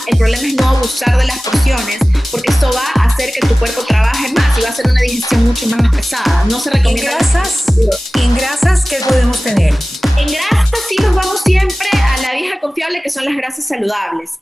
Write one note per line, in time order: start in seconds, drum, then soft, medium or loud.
0.02 closed hi-hat medium
0.02 tambourine soft
0.12 kick loud
0.12 tambourine medium
0.12 tambourine soft
0.12 crash loud
0.26 closed hi-hat medium
0.26 tambourine soft
0.36 open hi-hat loud
0.36 tambourine medium
0.50 closed hi-hat medium
0.50 tambourine soft
0.59 kick loud
0.59 snare loud
0.59 tambourine medium
0.59 tambourine soft
0.73 snare soft
0.73 closed hi-hat soft
0.73 tambourine soft
0.83 open hi-hat loud
0.83 tambourine medium
0.97 closed hi-hat medium
0.97 tambourine soft
1.07 kick loud
1.07 tambourine loud
1.07 tambourine soft
1.21 closed hi-hat soft
1.21 tambourine soft
1.30 open hi-hat loud
1.30 tambourine medium
1.44 snare soft
1.44 closed hi-hat medium
1.44 tambourine soft
1.54 kick loud
1.54 snare loud
1.54 tambourine medium
1.54 tambourine soft
1.68 closed hi-hat medium
1.68 tambourine soft
1.77 open hi-hat loud
1.77 tambourine medium
1.91 closed hi-hat medium
1.91 closed hi-hat soft
1.91 tambourine soft
2.01 kick loud
2.01 tambourine medium
2.01 tambourine soft
2.15 snare soft
2.15 closed hi-hat medium
2.15 tambourine soft
2.25 open hi-hat loud
2.25 tambourine medium
2.39 closed hi-hat medium
2.39 tambourine soft
2.48 kick loud
2.48 snare loud
2.48 tambourine medium
2.48 tambourine soft
2.62 closed hi-hat soft
2.62 tambourine soft
2.72 open hi-hat loud
2.72 tambourine medium
2.86 closed hi-hat medium
2.86 tambourine soft
2.96 kick loud
2.96 tambourine soft
2.96 tambourine medium
3.09 closed hi-hat soft
3.09 tambourine soft
3.19 open hi-hat loud
3.19 tambourine medium
3.33 closed hi-hat medium
3.33 tambourine soft
3.42 kick loud
3.42 snare loud
3.42 tambourine medium
3.42 tambourine soft
3.57 closed hi-hat medium
3.57 tambourine soft
3.66 open hi-hat loud
3.66 tambourine medium
3.80 closed hi-hat medium
3.80 tambourine soft
3.90 kick loud
3.90 tambourine medium
3.90 tambourine soft
4.04 closed hi-hat medium
4.04 tambourine soft
4.14 open hi-hat loud
4.14 tambourine medium
4.28 closed hi-hat medium
4.28 tambourine soft
4.37 kick loud
4.37 snare loud
4.37 tambourine medium
4.37 tambourine soft
4.50 snare soft
4.50 closed hi-hat soft
4.50 tambourine soft
4.60 open hi-hat loud
4.60 tambourine medium
4.75 closed hi-hat medium
4.75 tambourine soft
4.85 kick loud
4.85 tambourine medium
4.85 tambourine soft
4.98 closed hi-hat soft
4.98 tambourine soft
5.08 open hi-hat loud
5.08 tambourine medium
5.22 snare medium
5.22 closed hi-hat medium
5.22 tambourine soft
5.31 kick loud
5.31 snare loud
5.31 tambourine soft
5.31 tambourine medium
5.46 closed hi-hat medium
5.46 tambourine soft
5.56 open hi-hat loud
5.56 tambourine medium
5.69 closed hi-hat medium
5.69 closed hi-hat soft
5.69 tambourine soft
5.79 kick loud
5.79 tambourine medium
5.79 tambourine soft
5.93 snare soft
5.93 closed hi-hat soft
5.93 tambourine soft
6.02 open hi-hat loud
6.02 tambourine medium
6.17 closed hi-hat medium
6.17 tambourine soft
6.26 kick loud
6.26 snare loud
6.26 tambourine soft
6.26 tambourine loud
6.40 closed hi-hat soft
6.40 tambourine soft
6.50 open hi-hat loud
6.50 tambourine medium
6.64 closed hi-hat medium
6.64 tambourine soft
6.74 kick loud
6.74 tambourine medium
6.74 tambourine soft
6.87 closed hi-hat soft
6.87 tambourine soft
6.97 open hi-hat loud
6.97 tambourine medium
7.11 closed hi-hat medium
7.11 tambourine soft
7.20 kick loud
7.20 snare loud
7.20 tambourine medium
7.20 tambourine soft
7.35 closed hi-hat medium
7.35 tambourine soft
7.44 open hi-hat loud
7.44 tambourine medium
7.58 closed hi-hat medium
7.58 tambourine soft
7.68 kick loud
7.68 tambourine medium
7.68 tambourine soft
7.82 closed hi-hat soft
7.82 tambourine soft
7.92 open hi-hat loud
7.92 tambourine medium
8.06 closed hi-hat medium
8.06 tambourine soft
8.15 kick loud
8.15 snare loud
8.15 tambourine medium
8.15 tambourine soft
8.29 snare soft
8.29 closed hi-hat soft
8.29 tambourine soft
8.39 open hi-hat loud
8.39 tambourine medium
8.53 closed hi-hat medium
8.53 tambourine soft
8.63 kick loud
8.63 tambourine soft
8.63 tambourine medium
8.76 closed hi-hat soft
8.76 tambourine soft
8.85 open hi-hat loud
8.85 tambourine medium
9.00 snare soft
9.00 closed hi-hat medium
9.00 tambourine soft
9.09 kick loud
9.09 snare loud
9.09 tambourine medium
9.09 tambourine soft
9.24 closed hi-hat medium
9.24 tambourine soft
9.33 open hi-hat loud
9.33 tambourine medium
9.47 closed hi-hat soft
9.47 closed hi-hat medium
9.47 tambourine soft
9.56 kick loud
9.56 tambourine medium
9.56 tambourine soft
9.70 snare soft
9.70 closed hi-hat medium
9.70 tambourine soft
9.81 open hi-hat loud
9.81 tambourine medium
9.95 closed hi-hat medium
9.95 tambourine soft
10.04 kick loud
10.04 snare loud
10.04 tambourine loud
10.04 tambourine soft
10.18 closed hi-hat soft
10.18 tambourine soft
10.28 open hi-hat loud
10.28 tambourine medium
10.42 closed hi-hat medium
10.42 tambourine soft
10.52 kick loud
10.52 tambourine medium
10.52 tambourine soft
10.65 closed hi-hat soft
10.65 tambourine soft
10.75 open hi-hat loud
10.75 tambourine medium
10.89 closed hi-hat medium
10.89 tambourine soft
10.98 kick loud
10.98 snare loud
10.98 tambourine medium
10.98 tambourine soft
11.13 closed hi-hat medium
11.13 tambourine soft
11.22 open hi-hat loud
11.22 tambourine medium
11.36 closed hi-hat medium
11.36 tambourine soft
11.46 kick loud
11.46 tambourine medium
11.46 tambourine soft
11.60 closed hi-hat medium
11.60 tambourine soft
11.70 open hi-hat medium
11.70 tambourine medium
11.84 closed hi-hat medium
11.84 tambourine soft
11.93 kick loud
11.93 snare loud
11.93 tambourine medium
11.93 tambourine soft
12.07 snare soft
12.07 closed hi-hat soft
12.07 tambourine soft
12.16 open hi-hat loud
12.16 tambourine medium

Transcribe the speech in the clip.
El problema es no abusar de las porciones, porque esto va a hacer que tu cuerpo trabaje más y va a ser una digestión mucho más pesada. No se recomienda. ¿En grasas? ¿Y en grasas qué podemos tener? En grasas sí nos vamos siempre a la vieja confiable que son las grasas saludables.